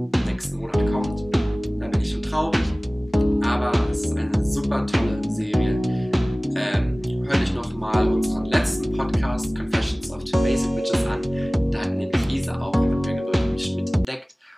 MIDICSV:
0, 0, Header, 1, 4, 480
1, 0, Start_track
1, 0, Tempo, 600000
1, 589, Time_signature, 4, 2, 24, 8
1, 11238, End_track
2, 0, Start_track
2, 0, Title_t, "FM electric piano"
2, 0, Program_c, 0, 5
2, 0, Note_on_c, 0, 54, 74
2, 0, Note_on_c, 0, 59, 66
2, 0, Note_on_c, 0, 64, 70
2, 0, Note_on_c, 0, 66, 81
2, 317, Note_off_c, 0, 54, 0
2, 317, Note_off_c, 0, 59, 0
2, 317, Note_off_c, 0, 64, 0
2, 317, Note_off_c, 0, 66, 0
2, 588, Note_on_c, 0, 56, 74
2, 588, Note_on_c, 0, 59, 73
2, 588, Note_on_c, 0, 68, 82
2, 589, Note_on_c, 0, 63, 69
2, 2476, Note_off_c, 0, 56, 0
2, 2476, Note_off_c, 0, 59, 0
2, 2476, Note_off_c, 0, 63, 0
2, 2476, Note_off_c, 0, 68, 0
2, 2509, Note_on_c, 0, 56, 78
2, 2509, Note_on_c, 0, 61, 73
2, 2509, Note_on_c, 0, 63, 74
2, 2509, Note_on_c, 0, 68, 84
2, 3920, Note_off_c, 0, 56, 0
2, 3920, Note_off_c, 0, 61, 0
2, 3920, Note_off_c, 0, 63, 0
2, 3920, Note_off_c, 0, 68, 0
2, 3949, Note_on_c, 0, 56, 60
2, 3949, Note_on_c, 0, 61, 53
2, 3949, Note_on_c, 0, 63, 54
2, 3949, Note_on_c, 0, 68, 64
2, 4420, Note_off_c, 0, 63, 0
2, 4429, Note_off_c, 0, 56, 0
2, 4429, Note_off_c, 0, 61, 0
2, 4429, Note_off_c, 0, 68, 0
2, 4429, Note_on_c, 0, 54, 79
2, 4430, Note_on_c, 0, 59, 73
2, 4430, Note_on_c, 0, 63, 73
2, 4430, Note_on_c, 0, 66, 86
2, 6317, Note_off_c, 0, 54, 0
2, 6317, Note_off_c, 0, 59, 0
2, 6317, Note_off_c, 0, 63, 0
2, 6317, Note_off_c, 0, 66, 0
2, 6349, Note_on_c, 0, 57, 78
2, 6349, Note_on_c, 0, 61, 74
2, 6349, Note_on_c, 0, 64, 73
2, 6349, Note_on_c, 0, 66, 89
2, 8237, Note_off_c, 0, 57, 0
2, 8237, Note_off_c, 0, 61, 0
2, 8237, Note_off_c, 0, 64, 0
2, 8237, Note_off_c, 0, 66, 0
2, 8269, Note_on_c, 0, 58, 77
2, 8269, Note_on_c, 0, 61, 73
2, 8269, Note_on_c, 0, 66, 74
2, 8269, Note_on_c, 0, 73, 89
2, 8270, Note_on_c, 0, 70, 74
2, 10157, Note_off_c, 0, 58, 0
2, 10157, Note_off_c, 0, 61, 0
2, 10157, Note_off_c, 0, 66, 0
2, 10157, Note_off_c, 0, 70, 0
2, 10157, Note_off_c, 0, 73, 0
2, 10188, Note_on_c, 0, 66, 74
2, 10188, Note_on_c, 0, 70, 73
2, 10189, Note_on_c, 0, 58, 82
2, 10189, Note_on_c, 0, 61, 71
2, 10189, Note_on_c, 0, 73, 89
2, 11238, Note_off_c, 0, 58, 0
2, 11238, Note_off_c, 0, 61, 0
2, 11238, Note_off_c, 0, 66, 0
2, 11238, Note_off_c, 0, 70, 0
2, 11238, Note_off_c, 0, 73, 0
2, 11238, End_track
3, 0, Start_track
3, 0, Title_t, "Analog synth bass"
3, 0, Program_c, 1, 38
3, 109, Note_on_c, 1, 35, 103
3, 277, Note_off_c, 1, 35, 0
3, 348, Note_on_c, 1, 30, 93
3, 516, Note_off_c, 1, 30, 0
3, 588, Note_on_c, 1, 32, 103
3, 756, Note_off_c, 1, 32, 0
3, 828, Note_on_c, 1, 32, 96
3, 996, Note_off_c, 1, 32, 0
3, 1068, Note_on_c, 1, 32, 96
3, 1236, Note_off_c, 1, 32, 0
3, 1308, Note_on_c, 1, 33, 83
3, 1476, Note_off_c, 1, 33, 0
3, 1550, Note_on_c, 1, 32, 99
3, 1717, Note_off_c, 1, 32, 0
3, 1789, Note_on_c, 1, 32, 100
3, 1957, Note_off_c, 1, 32, 0
3, 2028, Note_on_c, 1, 39, 101
3, 2196, Note_off_c, 1, 39, 0
3, 2269, Note_on_c, 1, 35, 92
3, 2437, Note_off_c, 1, 35, 0
3, 2508, Note_on_c, 1, 37, 98
3, 2676, Note_off_c, 1, 37, 0
3, 2748, Note_on_c, 1, 37, 104
3, 2916, Note_off_c, 1, 37, 0
3, 2988, Note_on_c, 1, 37, 101
3, 3156, Note_off_c, 1, 37, 0
3, 3229, Note_on_c, 1, 39, 97
3, 3397, Note_off_c, 1, 39, 0
3, 3470, Note_on_c, 1, 37, 101
3, 3638, Note_off_c, 1, 37, 0
3, 3709, Note_on_c, 1, 37, 96
3, 3876, Note_off_c, 1, 37, 0
3, 3949, Note_on_c, 1, 44, 97
3, 4117, Note_off_c, 1, 44, 0
3, 4189, Note_on_c, 1, 33, 90
3, 4357, Note_off_c, 1, 33, 0
3, 4428, Note_on_c, 1, 35, 107
3, 4596, Note_off_c, 1, 35, 0
3, 4668, Note_on_c, 1, 35, 100
3, 4836, Note_off_c, 1, 35, 0
3, 4908, Note_on_c, 1, 35, 97
3, 5076, Note_off_c, 1, 35, 0
3, 5148, Note_on_c, 1, 37, 93
3, 5316, Note_off_c, 1, 37, 0
3, 5390, Note_on_c, 1, 35, 107
3, 5558, Note_off_c, 1, 35, 0
3, 5628, Note_on_c, 1, 35, 101
3, 5796, Note_off_c, 1, 35, 0
3, 5869, Note_on_c, 1, 42, 94
3, 6036, Note_off_c, 1, 42, 0
3, 6109, Note_on_c, 1, 28, 88
3, 6277, Note_off_c, 1, 28, 0
3, 6348, Note_on_c, 1, 30, 104
3, 6516, Note_off_c, 1, 30, 0
3, 6588, Note_on_c, 1, 30, 95
3, 6756, Note_off_c, 1, 30, 0
3, 6828, Note_on_c, 1, 30, 98
3, 6996, Note_off_c, 1, 30, 0
3, 7068, Note_on_c, 1, 32, 95
3, 7310, Note_on_c, 1, 30, 106
3, 7322, Note_off_c, 1, 32, 0
3, 7477, Note_off_c, 1, 30, 0
3, 7548, Note_on_c, 1, 30, 91
3, 7716, Note_off_c, 1, 30, 0
3, 7789, Note_on_c, 1, 37, 97
3, 7957, Note_off_c, 1, 37, 0
3, 8028, Note_on_c, 1, 28, 94
3, 8196, Note_off_c, 1, 28, 0
3, 8268, Note_on_c, 1, 30, 105
3, 8604, Note_off_c, 1, 30, 0
3, 8748, Note_on_c, 1, 30, 102
3, 8916, Note_off_c, 1, 30, 0
3, 8988, Note_on_c, 1, 30, 102
3, 9156, Note_off_c, 1, 30, 0
3, 9230, Note_on_c, 1, 30, 107
3, 9398, Note_off_c, 1, 30, 0
3, 9469, Note_on_c, 1, 42, 94
3, 9637, Note_off_c, 1, 42, 0
3, 9709, Note_on_c, 1, 30, 97
3, 9948, Note_on_c, 1, 28, 92
3, 9960, Note_off_c, 1, 30, 0
3, 10116, Note_off_c, 1, 28, 0
3, 10189, Note_on_c, 1, 30, 109
3, 10524, Note_off_c, 1, 30, 0
3, 10668, Note_on_c, 1, 30, 104
3, 10836, Note_off_c, 1, 30, 0
3, 10909, Note_on_c, 1, 30, 95
3, 11077, Note_off_c, 1, 30, 0
3, 11150, Note_on_c, 1, 30, 111
3, 11238, Note_off_c, 1, 30, 0
3, 11238, End_track
4, 0, Start_track
4, 0, Title_t, "Drums"
4, 109, Note_on_c, 9, 36, 124
4, 109, Note_on_c, 9, 42, 76
4, 110, Note_on_c, 9, 38, 118
4, 189, Note_off_c, 9, 36, 0
4, 189, Note_off_c, 9, 42, 0
4, 190, Note_off_c, 9, 38, 0
4, 346, Note_on_c, 9, 42, 78
4, 426, Note_off_c, 9, 42, 0
4, 588, Note_on_c, 9, 36, 106
4, 588, Note_on_c, 9, 42, 80
4, 668, Note_off_c, 9, 36, 0
4, 668, Note_off_c, 9, 42, 0
4, 830, Note_on_c, 9, 42, 77
4, 910, Note_off_c, 9, 42, 0
4, 1068, Note_on_c, 9, 36, 120
4, 1068, Note_on_c, 9, 42, 74
4, 1070, Note_on_c, 9, 38, 111
4, 1148, Note_off_c, 9, 36, 0
4, 1148, Note_off_c, 9, 42, 0
4, 1150, Note_off_c, 9, 38, 0
4, 1308, Note_on_c, 9, 42, 79
4, 1388, Note_off_c, 9, 42, 0
4, 1549, Note_on_c, 9, 42, 82
4, 1550, Note_on_c, 9, 36, 116
4, 1629, Note_off_c, 9, 42, 0
4, 1630, Note_off_c, 9, 36, 0
4, 1789, Note_on_c, 9, 42, 70
4, 1869, Note_off_c, 9, 42, 0
4, 2028, Note_on_c, 9, 36, 123
4, 2028, Note_on_c, 9, 42, 77
4, 2029, Note_on_c, 9, 38, 122
4, 2029, Note_on_c, 9, 39, 100
4, 2108, Note_off_c, 9, 36, 0
4, 2108, Note_off_c, 9, 42, 0
4, 2109, Note_off_c, 9, 38, 0
4, 2109, Note_off_c, 9, 39, 0
4, 2266, Note_on_c, 9, 42, 80
4, 2346, Note_off_c, 9, 42, 0
4, 2508, Note_on_c, 9, 36, 108
4, 2508, Note_on_c, 9, 42, 80
4, 2588, Note_off_c, 9, 36, 0
4, 2588, Note_off_c, 9, 42, 0
4, 2751, Note_on_c, 9, 42, 77
4, 2831, Note_off_c, 9, 42, 0
4, 2988, Note_on_c, 9, 36, 119
4, 2989, Note_on_c, 9, 42, 75
4, 2990, Note_on_c, 9, 38, 119
4, 3068, Note_off_c, 9, 36, 0
4, 3069, Note_off_c, 9, 42, 0
4, 3070, Note_off_c, 9, 38, 0
4, 3228, Note_on_c, 9, 42, 76
4, 3308, Note_off_c, 9, 42, 0
4, 3469, Note_on_c, 9, 42, 82
4, 3470, Note_on_c, 9, 36, 118
4, 3549, Note_off_c, 9, 42, 0
4, 3550, Note_off_c, 9, 36, 0
4, 3709, Note_on_c, 9, 42, 69
4, 3789, Note_off_c, 9, 42, 0
4, 3949, Note_on_c, 9, 36, 124
4, 3949, Note_on_c, 9, 42, 78
4, 3950, Note_on_c, 9, 38, 117
4, 3950, Note_on_c, 9, 39, 101
4, 4029, Note_off_c, 9, 36, 0
4, 4029, Note_off_c, 9, 42, 0
4, 4030, Note_off_c, 9, 38, 0
4, 4030, Note_off_c, 9, 39, 0
4, 4187, Note_on_c, 9, 42, 77
4, 4267, Note_off_c, 9, 42, 0
4, 4429, Note_on_c, 9, 36, 114
4, 4429, Note_on_c, 9, 42, 82
4, 4509, Note_off_c, 9, 36, 0
4, 4509, Note_off_c, 9, 42, 0
4, 4671, Note_on_c, 9, 42, 82
4, 4751, Note_off_c, 9, 42, 0
4, 4908, Note_on_c, 9, 36, 121
4, 4908, Note_on_c, 9, 42, 75
4, 4910, Note_on_c, 9, 38, 120
4, 4988, Note_off_c, 9, 36, 0
4, 4988, Note_off_c, 9, 42, 0
4, 4990, Note_off_c, 9, 38, 0
4, 5147, Note_on_c, 9, 42, 80
4, 5227, Note_off_c, 9, 42, 0
4, 5389, Note_on_c, 9, 42, 82
4, 5390, Note_on_c, 9, 36, 122
4, 5469, Note_off_c, 9, 42, 0
4, 5470, Note_off_c, 9, 36, 0
4, 5629, Note_on_c, 9, 42, 68
4, 5709, Note_off_c, 9, 42, 0
4, 5868, Note_on_c, 9, 36, 127
4, 5868, Note_on_c, 9, 42, 77
4, 5869, Note_on_c, 9, 38, 123
4, 5869, Note_on_c, 9, 39, 102
4, 5948, Note_off_c, 9, 36, 0
4, 5948, Note_off_c, 9, 42, 0
4, 5949, Note_off_c, 9, 38, 0
4, 5949, Note_off_c, 9, 39, 0
4, 6106, Note_on_c, 9, 42, 77
4, 6186, Note_off_c, 9, 42, 0
4, 6348, Note_on_c, 9, 36, 112
4, 6348, Note_on_c, 9, 42, 83
4, 6428, Note_off_c, 9, 36, 0
4, 6428, Note_off_c, 9, 42, 0
4, 6591, Note_on_c, 9, 42, 79
4, 6671, Note_off_c, 9, 42, 0
4, 6828, Note_on_c, 9, 36, 124
4, 6829, Note_on_c, 9, 42, 73
4, 6830, Note_on_c, 9, 38, 116
4, 6908, Note_off_c, 9, 36, 0
4, 6909, Note_off_c, 9, 42, 0
4, 6910, Note_off_c, 9, 38, 0
4, 7068, Note_on_c, 9, 42, 80
4, 7148, Note_off_c, 9, 42, 0
4, 7309, Note_on_c, 9, 42, 83
4, 7310, Note_on_c, 9, 36, 114
4, 7389, Note_off_c, 9, 42, 0
4, 7390, Note_off_c, 9, 36, 0
4, 7549, Note_on_c, 9, 42, 71
4, 7629, Note_off_c, 9, 42, 0
4, 7788, Note_on_c, 9, 36, 127
4, 7789, Note_on_c, 9, 42, 77
4, 7790, Note_on_c, 9, 38, 125
4, 7790, Note_on_c, 9, 39, 103
4, 7868, Note_off_c, 9, 36, 0
4, 7869, Note_off_c, 9, 42, 0
4, 7870, Note_off_c, 9, 38, 0
4, 7870, Note_off_c, 9, 39, 0
4, 8027, Note_on_c, 9, 42, 82
4, 8107, Note_off_c, 9, 42, 0
4, 8268, Note_on_c, 9, 36, 114
4, 8268, Note_on_c, 9, 42, 81
4, 8268, Note_on_c, 9, 49, 101
4, 8348, Note_off_c, 9, 36, 0
4, 8348, Note_off_c, 9, 42, 0
4, 8348, Note_off_c, 9, 49, 0
4, 8511, Note_on_c, 9, 42, 82
4, 8591, Note_off_c, 9, 42, 0
4, 8748, Note_on_c, 9, 36, 120
4, 8748, Note_on_c, 9, 42, 78
4, 8749, Note_on_c, 9, 38, 114
4, 8828, Note_off_c, 9, 36, 0
4, 8828, Note_off_c, 9, 42, 0
4, 8829, Note_off_c, 9, 38, 0
4, 8987, Note_on_c, 9, 42, 77
4, 9067, Note_off_c, 9, 42, 0
4, 9229, Note_on_c, 9, 42, 81
4, 9230, Note_on_c, 9, 36, 120
4, 9309, Note_off_c, 9, 42, 0
4, 9310, Note_off_c, 9, 36, 0
4, 9469, Note_on_c, 9, 42, 70
4, 9549, Note_off_c, 9, 42, 0
4, 9709, Note_on_c, 9, 36, 127
4, 9709, Note_on_c, 9, 42, 78
4, 9710, Note_on_c, 9, 38, 124
4, 9710, Note_on_c, 9, 39, 104
4, 9789, Note_off_c, 9, 36, 0
4, 9789, Note_off_c, 9, 42, 0
4, 9790, Note_off_c, 9, 38, 0
4, 9790, Note_off_c, 9, 39, 0
4, 9946, Note_on_c, 9, 42, 82
4, 10026, Note_off_c, 9, 42, 0
4, 10188, Note_on_c, 9, 36, 111
4, 10188, Note_on_c, 9, 42, 85
4, 10268, Note_off_c, 9, 36, 0
4, 10268, Note_off_c, 9, 42, 0
4, 10431, Note_on_c, 9, 42, 84
4, 10511, Note_off_c, 9, 42, 0
4, 10668, Note_on_c, 9, 36, 122
4, 10669, Note_on_c, 9, 42, 79
4, 10670, Note_on_c, 9, 38, 119
4, 10748, Note_off_c, 9, 36, 0
4, 10749, Note_off_c, 9, 42, 0
4, 10750, Note_off_c, 9, 38, 0
4, 10908, Note_on_c, 9, 42, 78
4, 10988, Note_off_c, 9, 42, 0
4, 11149, Note_on_c, 9, 42, 86
4, 11150, Note_on_c, 9, 36, 122
4, 11229, Note_off_c, 9, 42, 0
4, 11230, Note_off_c, 9, 36, 0
4, 11238, End_track
0, 0, End_of_file